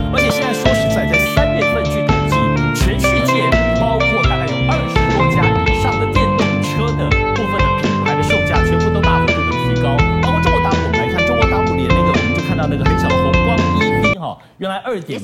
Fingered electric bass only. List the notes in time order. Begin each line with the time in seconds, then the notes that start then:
Already playing: D2
0.30 D3
0.65 A1
1.01 D2
1.37 D3
1.73 D2
2.09 D2
2.46 D2
2.80 C2
3.17 C3
3.52 A#1
3.89 C2
4.24 C3
4.61 C2
4.95 C2
5.32 A1
5.68 G1
6.15 G2
6.40 G2
6.76 D2
7.11 G1
7.59 G2
7.84 G2
8.20 F1
8.56 E1
9.04 E2
9.28 E2
9.64 B1
9.99 E1
10.46 E2
10.72 E2
11.07 E1
11.42 F1
11.90 F2
12.14 F2
12.49 A1
12.86 F1
13.33 F2
13.56 F2
13.93 A1